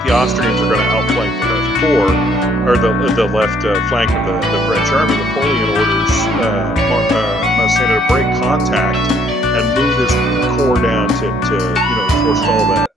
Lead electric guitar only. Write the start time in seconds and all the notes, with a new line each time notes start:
0.44 B4
0.78 A4
1.11 F#4
1.44 E4
1.79 D4
4.44 B4
4.77 A4
5.12 F#4
5.45 E4
5.79 E4
6.79 C#5
7.11 E5
7.44 F#5
8.95 E5
9.28 D5
9.80 B4
11.77 B5
12.11 B5
12.45 A5